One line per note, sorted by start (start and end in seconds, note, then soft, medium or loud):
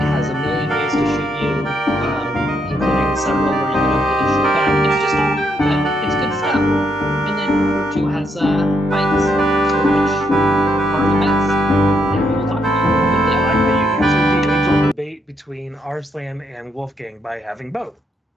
0.00 0.18 D2 medium
0.00 0.18 D3 medium
0.00 0.18 F#3 medium
0.00 0.18 A3 medium
0.00 0.18 F#4 medium
0.00 0.32 F#4 medium
0.00 0.32 A4 medium
0.00 0.20 D5 medium
0.22 0.27 D#5 medium
0.33 0.89 F#4 medium
0.33 0.89 A4 medium
0.33 0.66 D5 medium
0.45 0.65 A1 medium
0.45 0.65 A2 soft
0.45 0.65 D3 soft
0.45 0.65 F#3 soft
0.45 0.65 A3 soft
0.45 0.65 F#4 medium
0.70 1.60 A#4 medium
0.70 1.60 D5 medium
0.70 1.36 F5 medium
0.93 1.13 G1 medium
0.93 1.13 G2 medium
0.93 1.12 D3 medium
0.93 1.12 G3 medium
0.93 1.13 A#3 medium
0.93 1.13 F4 medium
1.40 1.60 D2 medium
1.40 1.60 D3 medium
1.40 1.60 G3 soft
1.40 1.60 A#3 soft
1.40 1.60 F4 soft
1.64 2.54 A#4 medium
1.64 2.23 D5 medium
1.64 1.97 G5 medium
1.87 2.07 G1 medium
1.87 2.07 G2 medium
1.87 2.07 D3 medium
1.87 2.07 G3 medium
1.87 2.07 A#3 medium
1.87 2.07 F4 medium
2.01 2.11 D#5 medium
2.24 2.29 D5 medium
2.34 2.54 D2 medium
2.34 2.54 D3 medium
2.34 2.54 G3 soft
2.34 2.54 A#3 soft
2.34 2.54 F4 medium
2.34 2.46 F5 medium
2.48 2.68 D#5 medium
2.64 2.70 A1 soft
2.69 2.75 A#1 medium
2.69 2.75 D5 medium
2.75 2.81 B1 medium
2.80 3.00 C2 medium
2.80 3.00 C3 medium
2.80 3.00 D#3 medium
2.80 3.00 G3 medium
2.80 3.00 C4 medium
2.80 3.00 G4 medium
2.80 3.15 G4 medium
2.80 3.15 C5 medium
2.80 3.13 D#5 medium
3.16 4.05 D#4 medium
3.16 3.72 G4 medium
3.16 3.49 C5 medium
3.27 3.47 G1 medium
3.27 3.47 G2 medium
3.27 3.47 D#3 soft
3.27 3.47 G3 soft
3.27 3.47 C4 soft
3.27 3.47 G4 medium
3.51 3.61 D5 medium
3.74 3.93 C2 medium
3.74 3.93 C3 medium
3.74 3.93 D#3 medium
3.74 3.93 G3 medium
3.74 3.93 C4 medium
3.74 4.42 G4 medium
3.74 3.93 G4 medium
3.74 4.63 C5 medium
3.74 4.46 D#5 medium
4.20 4.40 G1 medium
4.20 4.40 G2 medium
4.20 4.40 D#3 soft
4.20 4.40 G3 soft
4.20 4.40 C4 soft
4.20 4.40 G4 medium
4.43 5.33 G4 medium
4.43 5.33 A#4 medium
4.43 4.87 D5 loud
4.66 4.86 D2 medium
4.66 4.86 D3 medium
4.66 4.86 G3 medium
4.66 4.86 A#3 medium
4.66 4.86 G4 medium
4.89 4.97 A5 loud
4.96 5.04 A#5 medium
5.03 5.37 A5 medium
5.12 5.33 D2 medium
5.12 5.33 D3 medium
5.12 5.33 G3 soft
5.12 5.33 A#3 soft
5.12 5.33 G4 medium
5.36 5.58 G5 medium
5.59 5.79 D2 medium
5.59 5.79 D3 medium
5.59 5.79 F#3 medium
5.59 5.79 A3 medium
5.59 5.79 D4 medium
5.59 5.79 A4 medium
5.59 5.83 A4 medium
5.59 5.82 D5 medium
5.59 5.70 F#5 medium
5.84 6.50 F#4 medium
5.84 6.50 A4 medium
5.84 6.32 D5 loud
6.07 6.26 A1 medium
6.07 6.27 A2 medium
6.07 6.26 F#3 soft
6.07 6.26 A3 soft
6.07 6.27 D4 soft
6.07 6.27 A4 medium
6.30 6.42 C5 medium
6.42 7.92 D4 medium
6.42 7.91 A#4 medium
6.53 6.73 G1 medium
6.53 6.73 G2 medium
6.53 6.73 G3 medium
6.53 6.73 A#3 medium
6.53 6.73 D4 medium
6.53 6.73 A4 medium
7.00 7.20 D2 medium
7.00 7.20 D3 medium
7.00 7.20 G3 soft
7.00 7.20 A#3 soft
7.00 7.20 D4 soft
7.00 7.21 A4 medium
7.48 7.68 G1 medium
7.48 7.68 G2 medium
7.48 7.68 G3 medium
7.48 7.68 A#3 medium
7.48 7.68 D4 medium
7.48 7.68 A4 medium
7.95 8.16 D2 medium
7.95 8.15 D3 medium
7.95 8.15 G3 soft
7.95 8.16 A#3 soft
7.95 8.15 D4 soft
7.95 8.16 A4 soft
8.41 9.10 G1 medium
8.41 9.10 G2 medium
8.41 9.09 D3 medium
8.41 9.10 G3 medium
8.41 9.11 B3 medium
8.41 9.11 G4 medium
8.90 9.80 D4 medium
8.90 9.37 G4 medium
8.90 9.27 B4 loud
9.11 9.80 D2 medium
9.11 9.13 D3 medium
9.11 9.80 D3 medium
9.11 9.80 G3 medium
9.11 9.81 B3 medium
9.11 9.81 G4 medium
9.26 9.37 C5 loud
9.38 9.83 G4 medium
9.38 9.83 B4 medium
9.38 9.70 D5 loud
9.73 9.83 C5 medium
9.84 10.04 G1 medium
9.84 10.04 G2 loud
9.84 10.04 D3 medium
9.84 10.04 G3 medium
9.84 10.04 B3 medium
9.84 10.28 D4 medium
9.84 10.04 G4 medium
9.84 10.28 G4 medium
9.84 10.20 B4 loud
10.19 10.24 A4 medium
10.29 10.97 G1 medium
10.29 10.31 G2 medium
10.29 10.97 G2 medium
10.29 10.96 E3 medium
10.29 10.97 G3 medium
10.29 10.97 B3 medium
10.29 10.76 E4 medium
10.29 10.76 G4 medium
10.29 10.66 B4 loud
10.33 10.98 G4 medium
10.66 10.78 C5 medium
10.77 11.23 E4 medium
10.77 11.24 G4 medium
10.77 11.13 B4 loud
10.99 11.66 G1 medium
10.99 11.00 G2 medium
10.99 11.66 G2 medium
10.99 11.66 E3 medium
10.99 11.66 G3 medium
10.99 11.67 B3 medium
10.99 11.67 G4 medium
11.13 11.23 A4 medium
11.25 11.46 E4 medium
11.25 11.46 G4 medium
11.25 11.46 B4 medium
11.48 12.12 E4 medium
11.48 12.12 G4 medium
11.48 11.90 B4 medium
11.70 11.89 G1 medium
11.70 11.89 G2 medium
11.70 11.89 E3 medium
11.70 11.89 G3 medium
11.70 11.89 B3 medium
11.70 11.89 G4 medium
11.99 12.04 F#1 medium
12.05 12.10 G1 medium
12.10 12.16 G#1 medium
12.10 12.80 E3 medium
12.15 12.81 A1 medium
12.15 12.81 A2 medium
12.15 12.81 A3 medium
12.15 12.82 C4 medium
12.15 12.82 A4 medium
12.63 13.97 E4 medium
12.63 13.97 A4 medium
12.63 13.97 C5 loud
12.83 13.51 E1 medium
12.83 13.51 E2 medium
12.83 13.50 E3 medium
12.83 13.50 A3 medium
12.83 13.51 C4 medium
12.83 13.52 A4 medium
13.53 13.73 A1 medium
13.53 13.73 A2 medium
13.53 13.73 E3 medium
13.53 13.73 A3 medium
13.53 13.73 C4 medium
13.53 13.74 A4 medium
13.98 14.67 D2 medium
13.98 13.99 D3 medium
13.98 14.67 D3 medium
13.98 14.66 G3 medium
13.98 14.67 B3 medium
13.98 14.46 B4 medium
13.98 14.46 D5 medium
13.98 14.34 G5 loud
14.02 14.68 G4 medium
14.36 14.41 F#5 medium
14.47 14.91 B4 medium
14.47 14.91 D5 medium
14.47 14.80 G5 loud
14.69 14.90 D2 medium
14.69 14.90 D3 medium
14.69 14.90 G3 medium
14.69 14.90 B3 medium
14.69 14.90 G4 medium
14.82 14.87 E5 medium